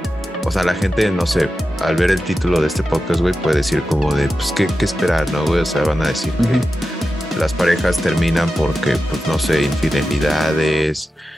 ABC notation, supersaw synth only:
X:1
M:4/4
L:1/16
Q:"Swing 16ths" 1/4=155
K:Bmix
V:1 name="Supersaw synth"
[F,CEAc]3 [F,CEAc]3 [F,CEAB]3 [F,CEAc]3 [F,CEAc]4 | [F,B,DA=c]3 [F,B,DAc]3 [F,B,DAB]3 [F,B,DAc]3 [F,B,DAc]4 | [F,B,EGc]3 [F,B,EGc]3 [F,B,EGB]3 [F,B,EGc] [F,B,EGe]2 [F,B,EGe]2 [F,B,EGc] [F,B,EGc] | [F,DEBc]3 [F,DEBc]3 [F,DEBc]2 [F,DEBc]3 [F,DEBc]3 [F,DEBc]2 |
[F,DEBc]3 [F,DEBc]3 [F,DEBc]2 [F,DEBc]3 [F,DEBc]3 [F,DEBc]2 | [F,DB^B]3 [F,D=B^B] [F,D=B^B]3 [F,D=B^B] [F,D=B^B]3 [F,D=B^B] [F,D=B^B]3 [F,D=B^B] | [F,DEBc]2 [F,DEBc]2 [F,DEBc]2 [F,DEBc]2 [F,DEBc]2 [F,DEBc]2 z4 |]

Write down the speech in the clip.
o sea, la gente, no sé, al ver el título de este podcast, güey, puede decir como de, pues, ¿qué, qué esperar, no, güey? O sea, van a decir que las parejas terminan porque, pues, no sé, infidelidades,